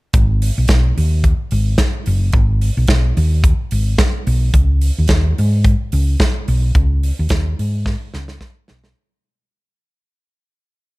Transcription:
0.13 fingered electric bass G#1, kick, closed hi-hat
0.42 open hi-hat
0.58 fingered electric bass B1
0.68 fingered electric bass B1, kick, snare, closed hi-hat
0.97 fingered electric bass D#2, open hi-hat
1.24 kick, closed hi-hat
1.51 fingered electric bass G#1, open hi-hat
1.78 kick, snare, closed hi-hat
2.06 fingered electric bass F#1, open hi-hat
2.33 fingered electric bass G#1, kick, closed hi-hat
2.62 open hi-hat
2.77 fingered electric bass B1
2.88 kick, snare, closed hi-hat
3.17 fingered electric bass D#2, open hi-hat
3.44 kick, closed hi-hat
3.71 fingered electric bass G#1, open hi-hat
3.98 kick, snare, closed hi-hat
4.27 fingered electric bass B1, open hi-hat
4.54 fingered electric bass C#2, kick, closed hi-hat
4.81 open hi-hat
4.98 fingered electric bass D#2
5.08 fingered electric bass D#2, kick, snare, closed hi-hat
5.38 fingered electric bass G#2, open hi-hat
5.64 kick, closed hi-hat
5.92 fingered electric bass C#2, open hi-hat
6.20 kick, snare, closed hi-hat
6.48 fingered electric bass B1, open hi-hat
6.75 fingered electric bass C#2, kick, closed hi-hat
7.03 open hi-hat
7.19 fingered electric bass D#2
7.29 fingered electric bass D#2, kick, snare, closed hi-hat
7.59 fingered electric bass G#2, open hi-hat
7.86 kick, snare
8.14 fingered electric bass C#2, snare
8.28 snare
8.41 kick, snare
8.68 fingered electric bass B1, snare
8.84 snare

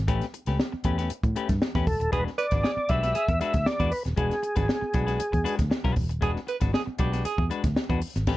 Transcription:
0.08 fingered electric bass A1, clean electric guitar A3 C#4 G4 B4, kick, closed hi-hat
0.21 snare, closed hi-hat
0.34 muted clean electric guitar stroke, closed hi-hat
0.46 fingered electric bass C#2, clean electric guitar A3 C#4 G4 B4, snare, closed hi-hat
0.60 snare
0.72 muted clean electric guitar stroke, muted fingered electric bass stroke
0.84 fingered electric bass E2, clean electric guitar A3 C#4 G4 B4, kick, closed hi-hat
0.98 clean electric guitar A3 C#4 G4 B4, snare, closed hi-hat
1.10 muted fingered electric bass stroke, closed hi-hat
1.23 fingered electric bass A2, muted clean electric guitar stroke, kick, closed hi-hat
1.36 clean electric guitar A3 C#4 G4 B4, closed hi-hat
1.49 fingered electric bass G2, muted clean electric guitar stroke, kick, snare, closed hi-hat
1.62 muted clean electric guitar stroke, snare
1.75 fingered electric bass E2, clean electric guitar A3 C#4 G4 B4, kick, snare, closed hi-hat
1.87 fingered electric bass E1, tonewheel organ A4, muted clean electric guitar stroke, kick, open hi-hat
2.00 fingered electric bass D#1, muted clean electric guitar stroke, closed hi-hat
2.12 fingered electric bass E1, clean electric guitar G#3 D4 F#4 B4, tenor saxophone G#4, tonewheel organ B4, kick, closed hi-hat
2.27 snare
2.38 tenor saxophone B4, tonewheel organ D5, muted clean electric guitar stroke, closed hi-hat
2.51 fingered electric bass G#1, clean electric guitar G#3 D4 F#4 B4, kick, snare, closed hi-hat
2.64 tenor saxophone G#4, snare
2.77 muted fingered electric bass stroke, muted clean electric guitar stroke
2.89 fingered electric bass B1, clean electric guitar G#3 D4 F#4 B4, tenor saxophone G4, tonewheel organ E5, kick, closed hi-hat
3.03 clean electric guitar G#3 D4 F#4 B4, snare, closed hi-hat
3.15 tenor saxophone G#4, muted fingered electric bass stroke, closed hi-hat
3.28 fingered electric bass E2, muted clean electric guitar stroke, kick, closed hi-hat
3.41 clean electric guitar G#3 D4 F#4 B4, tonewheel organ E5, closed hi-hat
3.54 fingered electric bass D2, muted clean electric guitar stroke, kick, snare, closed hi-hat
3.66 tonewheel organ D5, muted clean electric guitar stroke, snare
3.80 fingered electric bass E2, clean electric guitar G#3 D4 F#4 B4, kick, closed hi-hat
3.91 tonewheel organ B4, open hi-hat
4.05 fingered electric bass D#1, muted clean electric guitar stroke, snare, closed hi-hat
4.16 fingered electric bass E1, clean electric guitar G#3 D4 F#4 B4, tonewheel organ G#4, kick, closed hi-hat
4.31 snare, closed hi-hat
4.43 muted clean electric guitar stroke, closed hi-hat
4.56 fingered electric bass G#1, clean electric guitar G#3 D4 F#4 B4, tonewheel organ G#4, kick, snare, closed hi-hat
4.69 snare
4.81 muted clean electric guitar stroke, muted fingered electric bass stroke
4.94 fingered electric bass B1, clean electric guitar G#3 D4 F#4 B4, kick, closed hi-hat
5.07 clean electric guitar G#3 D4 F#4 B4, snare, closed hi-hat
5.20 muted fingered electric bass stroke, closed hi-hat
5.32 fingered electric bass E2, muted clean electric guitar stroke, kick, closed hi-hat
5.44 clean electric guitar G#3 D4 F#4 B4, closed hi-hat
5.58 fingered electric bass D2, muted clean electric guitar stroke, kick, snare, closed hi-hat
5.70 muted clean electric guitar stroke, snare
5.84 fingered electric bass B1, clean electric guitar G#3 D4 F#4 B4, kick, snare
5.96 fingered electric bass E1, kick, open hi-hat
6.09 fingered electric bass D#1, muted clean electric guitar stroke, closed hi-hat
6.21 fingered electric bass E1, clean electric guitar G#3 D4 F#4 B4, tenor saxophone G#4, kick, closed hi-hat
6.36 snare
6.47 tenor saxophone B4, muted clean electric guitar stroke, closed hi-hat
6.60 fingered electric bass G#1, clean electric guitar G#3 D4 F#4 B4, kick, snare, closed hi-hat
6.73 tenor saxophone G#4, muted clean electric guitar stroke, snare
6.86 muted clean electric guitar stroke, muted fingered electric bass stroke
6.98 fingered electric bass B1, clean electric guitar G#3 D4 F#4 B4, tenor saxophone G4, kick, closed hi-hat
7.12 clean electric guitar G#3 D4 F#4 B4, snare, closed hi-hat
7.25 tenor saxophone G#4, muted fingered electric bass stroke, closed hi-hat
7.38 fingered electric bass E2, muted clean electric guitar stroke, kick
7.50 clean electric guitar G#3 D4 F#4 B4, closed hi-hat
7.64 fingered electric bass D2, muted clean electric guitar stroke, kick, snare, closed hi-hat
7.76 muted clean electric guitar stroke, snare
7.89 fingered electric bass E2, clean electric guitar G#3 D4 F#4 B4, kick, closed hi-hat
8.02 open hi-hat
8.16 fingered electric bass G#1, muted clean electric guitar stroke, snare, closed hi-hat
8.27 fingered electric bass A1, clean electric guitar A3 C#4 G4 B4, kick, snare, crash

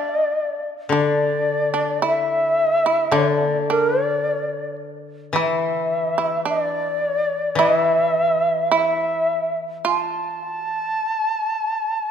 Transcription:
Already playing: shamisen D4, shakuhachi D5
0.89 koto D3, shamisen D4
0.95 shakuhachi D5
1.74 shamisen D4
2.02 shamisen E4, shakuhachi E5
2.86 shamisen E4
3.11 koto D3, shamisen D4
3.15 shakuhachi D5
3.47 shamisen A#3
3.70 shamisen D4, shakuhachi A#4
4.04 shakuhachi D5
5.33 koto E3, shamisen E4, shakuhachi E5
6.18 shamisen E4
6.45 shamisen D4, shakuhachi D5
7.55 koto E3, shamisen E4
7.61 shakuhachi E5
8.72 shamisen E4, shakuhachi E5
9.85 shamisen F4, shakuhachi A5
10.38 shamisen F#4
10.58 shamisen G4
10.78 shamisen G#4
10.99 shamisen A4

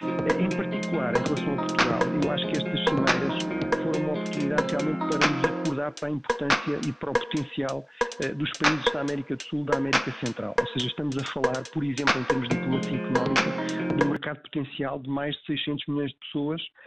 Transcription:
Already playing: 808-style bass F1, clean electric guitar C4 D#4
0.08 clean electric guitar F3
0.19 808-style bass F1, kick
0.30 cross-stick, closed hi-hat
0.51 clean electric guitar F3, closed hi-hat
0.72 clean electric guitar G#3
0.83 closed hi-hat
0.94 clean electric guitar F3
1.15 clean electric guitar C4, cross-stick, closed hi-hat
1.26 808-style bass F1, kick, closed hi-hat
1.37 clean electric guitar F3, closed hi-hat
1.58 clean electric guitar D#4
1.69 closed hi-hat
1.79 clean electric guitar F3, clap
1.90 808-style bass F1, kick
2.01 cross-stick, closed hi-hat
2.12 808-style bass C2
2.22 808-style bass F1, clean electric guitar F3, kick, closed hi-hat
2.44 808-style bass C2, clean electric guitar G#3
2.54 808-style bass F1, closed hi-hat
2.66 clean electric guitar F3
2.86 clean electric guitar C4, cross-stick, closed hi-hat
2.97 808-style bass C2, kick
3.08 clean electric guitar F3, clap, closed hi-hat
3.29 808-style bass G#1, clean electric guitar D#4
3.40 closed hi-hat
3.46 808-style bass C2
3.51 clean electric guitar F3
3.62 808-style bass F1, kick
3.72 cross-stick, closed hi-hat
3.94 clean electric guitar F3, closed hi-hat
4.15 clean electric guitar G#3
4.26 closed hi-hat
4.33 clean electric guitar F3, closed hi-hat
4.40 closed hi-hat
4.58 clean electric guitar C4, cross-stick, closed hi-hat
4.69 closed hi-hat
4.79 clean electric guitar F3, closed hi-hat
5.01 clean electric guitar D#4
5.12 closed hi-hat
5.22 clean electric guitar F3, clap
5.44 cross-stick, closed hi-hat
5.65 closed hi-hat
5.97 closed hi-hat
6.30 cross-stick, closed hi-hat
6.51 clap, closed hi-hat
6.83 closed hi-hat
7.15 cross-stick, closed hi-hat
7.37 closed hi-hat
7.69 closed hi-hat
8.01 cross-stick, closed hi-hat
8.12 closed hi-hat
8.22 closed hi-hat
8.55 closed hi-hat
8.65 clap
8.87 cross-stick, closed hi-hat
9.08 closed hi-hat
9.40 closed hi-hat
9.72 cross-stick, closed hi-hat
9.94 clap, closed hi-hat
10.26 closed hi-hat
10.58 cross-stick, closed hi-hat
10.80 closed hi-hat
11.12 closed hi-hat
11.19 closed hi-hat
11.26 closed hi-hat
11.44 cross-stick, closed hi-hat
11.54 closed hi-hat
11.65 closed hi-hat
11.97 closed hi-hat
12.08 clap
12.29 cross-stick, closed hi-hat
12.51 808-style bass F1, clean electric guitar F3, kick, closed hi-hat
12.72 clean electric guitar G#3
12.83 closed hi-hat
12.94 clean electric guitar F3
13.15 clean electric guitar C4, cross-stick, closed hi-hat
13.26 808-style bass F1, kick
13.37 clean electric guitar F3, clap, closed hi-hat
13.58 clean electric guitar D#4
13.69 closed hi-hat
13.80 clean electric guitar F3
13.90 808-style bass F1, kick
14.01 cross-stick, closed hi-hat

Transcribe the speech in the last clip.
Eh, em particular, em relação a Portugal, eu acho que estas cimeiras foram uma oportunidade realmente para nos acordar para a importância e para o potencial uh, dos países da América do Sul, da América Central. Ou seja, estamos a falar, por exemplo, em termos de diplomacia económica, de um mercado potencial de mais de 600 milhões de pessoas,